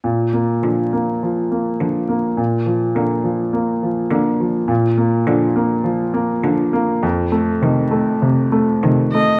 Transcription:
X:1
M:4/4
L:1/8
Q:1/4=102
K:Bb
V:1 name="Violin"
z8 | z8 | z8 | z6 z e |]
V:2 name="Grand piano" clef=bass
B,, B, F, B, F, B, F, B, | B,, F, B, F, B, F, B, F, | B,, B, F, B, F, B, F, B, | F,, A, C, A, C, A, C, A, |]
V:3 name="Cello" clef=bass
z2 D,2 z2 D,2 | z2 D,2 z2 D,2 | z2 D,2 z2 D,2 | z2 E,2 z2 E,2 |]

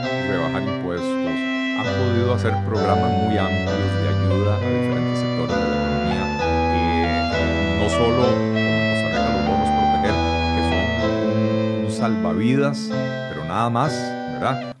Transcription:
X:1
M:6/8
L:1/16
Q:3/8=66
K:Gmix
V:1 name="Violin"
e4 d2 c2 e4 | d4 g2 ^f4 e2 | d4 c2 B2 d4 | [K:Am] f4 a2 ^g4 f2 |
e4 d2 c2 e4 | f2 g4 ^g4 e2 | c6 z6 | [K:C] e4 a2 g4 f d |]
V:2 name="Harpsichord"
[CG]12 | [B,DG]6 [A,DA]6 | [B,DG]12 | [K:Am] [B,DB]6 [B,B]6 |
[^G,DB]6 [A,CA]6 | [B,DF]6 [B,DE]6 | [A,CE]12 | [K:C] [CG]6 [DG]6 |]
V:3 name="Harpsichord" clef=bass
C,6 C6 | G,,6 ^F,,6 | G,,6 B,,6 | [K:Am] D,,6 E,,6 |
E,,6 A,,6 | D,,6 E,,6 | A,,6 A,6 | [K:C] C,6 B,,6 |]
V:4 name="Cello" clef=bass
C,6 C6 | G,,6 ^F,,6 | G,,6 B,,6 | [K:Am] D,,6 E,,6 |
E,,6 A,,6 | D,,6 E,,6 | A,,6 A,6 | [K:C] C,6 B,,6 |]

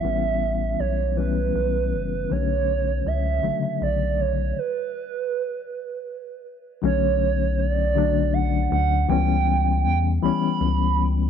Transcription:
X:1
M:6/8
L:1/8
Q:3/8=53
K:Bm
V:1 name="Soft synth lead"
e2 c B3 | c2 e2 d c | B4- B z | c2 d2 f f |
g2 g b2 z |]
V:2 name="Reed electric piano" clef=bass
[E,G,B,C]2 z [E,G,B,C]2 z | [D,F,A,C]2 z [C,D,F,A,]2 z | z6 | [D,F,A,C]2 z [D,F,A,D]2 z |
[E,G,B,C]2 z [E,G,B,C]2 z |]
V:3 name="Analog synth bass" clef=bass
A,,,2 B,,,2 B,,, F,,, | B,,,2 C,, B,,, B,,,2 | z6 | B,,,4- B,,, D,, |
C,,2 E,, C,, C,,2 |]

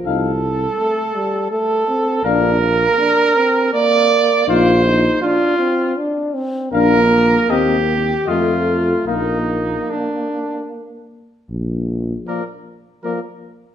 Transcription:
X:1
M:3/4
L:1/8
Q:1/4=80
K:Bb
V:1 name="Trumpet"
f z4 z | f z4 z | f z4 z | f z e z e z |
f z4 z | z2 d2 d2 |]
V:2 name="Trumpet"
A4 A2 | B4 d2 | c2 F2 z2 | B2 G2 F2 |
E2 D2 z2 | z2 B2 B2 |]
V:3 name="French horn"
E z4 z | D z4 z | E z4 z | D z C z A, z |
B, z4 z | z2 B,2 B,2 |]
V:4 name="Trombone"
F, z A, G, A, C | D B, D C B,2 | F E D C D C | B,3 z A,2 |
B,4- B, z | z2 F,2 F,2 |]
V:5 name="Bass trombone" clef=bass
C,,2 z4 | B,,,2 z4 | B,,,2 z4 | B,,,2 E,,2 F,,2 |
B,,,2 z4 | B,,,2 z4 |]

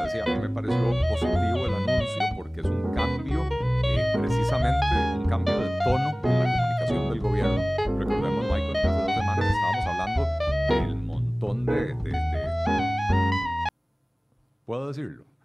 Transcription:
X:1
M:3/4
L:1/8
Q:"Swing" 1/4=184
K:G#dor
V:1 name="Soprano saxophone"
d B z2 B c | (3d c d e c B d | c f z4 | B D F A B c |
d F A d e g- | g z2 =d ^d e | f A d f e d | [K:C#dor] c E G c d G |
z G A ^B c d | e f g =a ^a f | g f e =d ^d A | z6 |
z2 f d e g | f g a b a g |]
V:2 name="Grand piano"
z [B,EAc] z2 [B,EAc] z | z [F,B,EG] z4 | z4 [=A,=D=GB] [^G,CF^A]- | [G,CFA] z4 z |
z [G,CFA] z4 | [G,CFA]3 [G,CFA] z2 | z2 [F,B,EG] z3 | [K:C#dor] [F,B,EG] z2 [G,CFA] z2 |
[=G,^B,^E=A] [^G,CF^A]4 z | [G,CFA] z2 [A,DGB] z2 | z4 z [F,B,EG] | z4 z [A,DGB] |
z4 z [G,CFA] | z2 [G,CFA] z3 |]
V:3 name="Upright bass" clef=bass
D,,2 G,,,2 B,,,2 | D,,2 E,,2 F,,2 | G,,2 D,,2 E,,2 | D,,2 C,,2 B,,,2 |
G,,,2 A,,,2 C,,2 | D,,2 E,,2 F,,2 | G,,2 B,,2 A,,2 | [K:C#dor] C,,2 A,,,2 F,,,2 |
G,,,2 C,, z D,,2 | E,, z F,,2 G,,2 | E,, z D,,2 C,,2 | G,,,2 A,,,2 B,,,2 |
(3C,, A,,, G,,, D,,2 E,,2 | G,,2 F,,2 E,,2 |]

